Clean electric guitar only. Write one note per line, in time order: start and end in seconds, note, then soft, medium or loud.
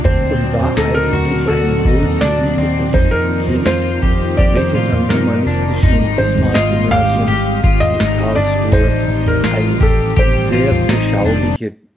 0.04 0.76 C4 medium
0.77 1.13 D#4 medium
1.13 1.48 F#4 medium
1.50 1.86 F#4 medium
1.86 2.21 D#4 medium
2.22 2.58 D4 medium
2.58 2.94 C4 medium
2.94 3.66 D#4 medium
3.66 4.02 F4 medium
4.02 4.38 G4 medium
4.39 4.75 G4 medium
4.75 5.11 F4 medium
5.11 5.46 D#4 medium
5.47 5.83 D4 medium
5.83 6.56 D#4 medium
6.55 6.92 F4 medium
6.92 7.27 G4 medium
7.28 7.63 G4 medium
7.64 8.00 F4 medium
8.00 8.36 D#4 medium
8.36 8.72 D4 medium
8.72 9.45 D#4 medium
9.44 9.80 F4 medium
9.81 10.15 G4 medium
10.17 10.52 G4 loud
10.52 10.89 F4 medium
10.89 11.25 D#4 medium
11.25 11.56 D4 medium